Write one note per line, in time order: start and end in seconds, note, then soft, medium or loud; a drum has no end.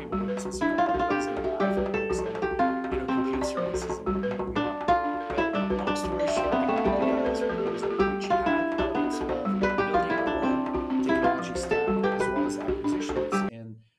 0.00 0.31 D4 medium
0.00 0.67 F4 medium
0.00 0.28 A4 medium
0.12 0.45 G3 medium
0.12 djembe bass medium
0.21 djembe tone medium
0.28 0.77 B4 medium
0.37 djembe slap soft
0.45 djembe tone medium
0.53 djembe bass medium
0.61 0.94 D4 medium
0.61 0.84 E4 medium
0.70 djembe tone soft
0.78 0.88 F4 medium
0.86 0.99 F4 medium
0.86 djembe slap medium
0.94 1.26 A4 medium
0.94 djembe tone medium
0.94 djembe bass medium
0.99 2.51 F4 medium
1.10 1.43 D4 medium
1.10 1.59 G4 medium
1.19 djembe tone medium
1.27 1.77 A4 medium
1.37 djembe slap medium
1.37 djembe bass medium
1.44 1.93 E5 medium
1.44 djembe tone medium
1.60 1.93 G3 medium
1.60 2.42 G4 medium
1.60 2.10 D5 medium
1.69 djembe tone medium
1.77 2.26 B4 medium
1.77 djembe bass medium
1.86 djembe slap medium
1.94 3.25 A4 medium
1.94 djembe tone medium
2.10 2.42 F3 medium
2.10 djembe bass medium
2.19 djembe tone medium
2.26 2.75 A4 medium
2.35 djembe slap medium
2.42 3.83 G4 medium
2.42 djembe tone medium
2.51 djembe bass medium
2.59 2.92 C4 medium
2.59 4.10 F4 medium
2.68 djembe tone medium
2.84 djembe slap medium
2.92 3.24 G4 medium
2.92 djembe tone medium
2.92 djembe bass medium
3.08 4.88 C4 medium
3.08 3.41 C4 medium
3.18 djembe tone medium
3.25 3.74 G4 medium
3.33 djembe slap medium
3.33 djembe bass medium
3.41 3.90 D5 medium
3.41 djembe tone medium
3.57 3.90 F3 medium
3.57 4.06 C5 medium
3.66 djembe tone medium
3.74 4.23 A4 medium
3.74 djembe bass medium
3.82 djembe slap medium
3.90 djembe tone medium
4.06 4.39 G3 medium
4.06 djembe bass medium
4.15 djembe tone medium
4.23 4.72 B4 medium
4.31 djembe slap medium
4.39 djembe tone medium
4.47 djembe bass medium
4.56 4.88 D4 medium
4.56 5.54 D4 medium
4.64 djembe tone medium
4.81 djembe slap medium
4.88 5.44 F4 loud
4.88 5.19 A4 medium
4.88 djembe bass medium
5.04 5.37 D4 medium
5.14 djembe tone medium
5.21 5.70 A4 medium
5.30 djembe slap medium
5.30 djembe bass medium
5.36 5.44 E4 medium
5.36 5.86 E5 medium
5.36 djembe tone medium
5.53 5.86 G3 medium
5.53 5.86 D4 medium
5.53 6.03 D5 medium
5.62 djembe tone medium
5.70 6.19 B4 medium
5.70 djembe bass medium
5.79 djembe slap medium
5.87 7.55 D4 medium
5.87 djembe tone medium
6.03 6.36 F3 medium
6.03 djembe slap soft
6.03 djembe bass medium
6.12 djembe tone medium
6.19 6.35 D5 medium
6.27 6.43 E5 medium
6.27 djembe slap medium
6.35 6.58 C4 medium
6.35 6.51 F5 medium
6.35 djembe tone medium
6.44 6.59 D5 medium
6.44 djembe bass medium
6.51 8.39 B3 medium
6.51 6.84 C4 medium
6.51 6.67 E5 medium
6.60 6.75 F5 medium
6.60 djembe slap soft
6.60 djembe tone medium
6.68 7.02 A3 medium
6.68 6.83 G5 medium
6.76 6.91 F5 medium
6.76 djembe slap medium
6.84 8.04 G3 medium
6.84 7.00 E5 medium
6.84 djembe slap soft
6.84 djembe tone medium
6.84 djembe bass medium
6.92 7.07 D5 medium
7.01 9.02 A3 medium
7.01 7.33 C4 medium
7.01 7.16 C5 medium
7.09 7.24 D5 medium
7.09 djembe tone soft
7.17 7.32 C5 medium
7.25 7.40 B4 medium
7.25 djembe slap medium
7.25 djembe bass medium
7.33 7.48 A4 medium
7.41 7.57 B4 medium
7.49 7.82 F3 medium
7.49 7.65 A4 medium
7.49 djembe bass soft
7.58 7.73 G4 medium
7.66 7.81 F4 medium
7.66 djembe slap soft
7.74 7.89 A4 medium
7.82 7.97 G4 medium
7.82 djembe slap medium
7.90 8.06 F4 medium
7.99 8.31 G3 medium
7.99 9.41 G4 medium
7.99 djembe bass medium
8.07 djembe tone medium
8.23 djembe slap soft
8.30 8.52 F4 medium
8.30 djembe tone medium
8.39 djembe bass medium
8.46 8.80 D4 medium
8.46 10.00 E4 medium
8.55 djembe tone soft
8.72 djembe slap medium
8.78 8.84 D4 medium
8.78 9.29 G4 medium
8.78 djembe tone medium
8.78 djembe bass medium
8.95 10.49 B3 medium
8.95 9.29 D4 medium
9.04 djembe tone medium
9.13 9.61 A4 medium
9.21 djembe slap medium
9.21 djembe bass medium
9.29 9.77 C5 medium
9.29 djembe tone medium
9.45 9.77 G3 medium
9.53 djembe tone medium
9.61 10.49 B4 loud
9.61 10.10 D5 medium
9.61 djembe bass medium
9.70 djembe slap medium
9.78 11.19 G4 medium
9.78 djembe tone medium
9.93 10.26 F3 medium
9.93 10.16 F4 medium
9.93 djembe bass medium
10.10 11.08 E4 medium
10.10 10.58 A4 medium
10.18 djembe slap medium
10.26 11.95 D4 medium
10.26 djembe tone medium
10.34 djembe bass soft
10.42 10.74 C4 medium
10.42 12.26 C4 medium
10.50 djembe tone medium
10.66 djembe slap soft
10.74 11.22 F4 medium
10.74 djembe tone medium
10.74 djembe bass medium
10.90 11.23 C4 medium
10.99 djembe tone medium
11.06 11.30 E4 medium
11.06 11.55 G4 medium
11.15 djembe slap soft
11.15 djembe bass soft
11.22 12.75 F4 medium
11.22 11.71 B4 medium
11.22 djembe tone medium
11.39 11.71 F3 medium
11.48 djembe tone soft
11.55 12.03 C5 medium
11.55 djembe bass medium
11.63 djembe slap soft
11.71 13.03 A4 medium
11.71 djembe tone medium
11.87 12.20 G3 medium
11.87 djembe bass medium
11.96 djembe tone medium
12.03 13.32 G4 medium
12.03 12.52 B4 medium
12.12 djembe slap soft
12.19 13.43 B4 medium
12.19 djembe tone medium
12.28 djembe bass medium
12.36 12.68 D4 medium
12.44 djembe tone soft
12.61 djembe slap medium
12.68 13.17 G4 medium
12.68 djembe tone medium
12.68 djembe bass medium
12.84 13.17 D4 medium
12.92 djembe tone medium
13.00 13.49 A4 medium
13.09 djembe slap medium
13.09 djembe bass medium
13.16 13.49 C5 medium
13.16 djembe tone medium
13.32 13.49 G3 medium
13.32 13.49 G4 medium
13.41 djembe tone medium